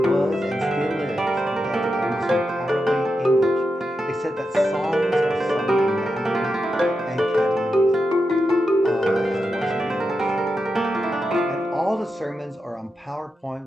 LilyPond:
<<
  \new Staff \with { instrumentName = "Kora" } { \time 12/8 \key g \dorian \tempo 4. = 106 << { c''8 r1 r4. | r8 c''8 d''8 c''8 a'4. r8 f'4. c''8~ | c''8 r1 r4. | r8 c''8 d''8 c''8 a'4. r8 f'4. c''8~ |
c''8 r1 r4. | <f f' f''>1. | } \\ { r8. e''16 f''16 g''16 f''16 e''16 f''16 g''16 f''16 e''16 d''16 bes'16 c''16 d''16 bes'16 g'16 a'16 bes'16 g'16 f'16 g'16 f'16~ | f'16 r1 r4. r16 | a''16 g''16 f''16 e''16 d''16 c''16 d''16 e''16 d''16 c''16 d''16 c''16 bes'16 a'16 g'16 a'16 bes'16 a'16 g'16 f'16 g'16 f'16 e'16 d'16~ | d'16 r1 r4. r16 |
r16 g''16 f''16 e''16 f''16 g''16 f''16 e''16 d''16 c''16 bes'16 a'16 bes'16 a'16 bes'16 a'16 g'16 bes'16 a'16 g'16 f'16 e'16 d'16 e'16~ | e'16 r1 r4. r16 | } >> }
  \new Staff \with { instrumentName = "Kora" } { \clef bass \time 12/8 \key g \dorian g,4 r8 d4 r8 g4 r8 bes4 r8 | f4 r8 c'4 r8 f'4 r8 a'4 r8 | g,4 r8 d4 r8 g4 r8 bes4 r8 | f4 r8 c'4 r8 f'4 r8 a'4 r8 |
g,4 r8 d4 r8 g4 r8 bes4 r8 | r1. | }
  \new Staff \with { instrumentName = "Balafon" } { \time 12/8 \key g \dorian f'2 r1 | c''4 a'8 a'4 g'8 f'4 r2 | d''4 bes'8 bes'4 a'8 g'4 r2 | c''4 a'8 a'4 g'4 f'8 e'8 f'8 g'8 a'8 |
bes'1~ bes'4 r4 | f'1. | }
>>